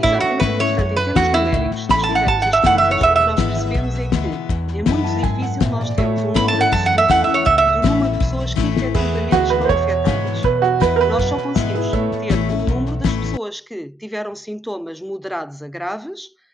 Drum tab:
CC |----------------|----------------|----------------|----------------|
HH |----p-------p---|----p-------p---|----p-------p---|----p-------p---|
SD |o-o-o-ooo-o-o-oo|o-o-o-ooo-o-o-o-|o-o-o-ooo-o-o-o-|o-o-o-o-o-o-o-oo|
BD |o---o---o---o---|o---o---o---o---|o---o---o---o---|o---o---o---o---|

CC |----------------|----------------|x---------------|----------------|
HH |----p-------p---|----p-------p---|----p-------p---|----p-------p---|
SD |o-o-o-ooo-o-o-o-|o-o-o-ooo-o-o-o-|o-o-o-ooo-o-o-oo|o-o-o-o-o-o-o-o-|
BD |o---o---o---o---|o---o---o---o---|o---o---o---o---|o---o---o---o---|

CC |----------------|
HH |----p-------p---|
SD |o-o-o-ooo-o-o-oo|
BD |o---o---o---o---|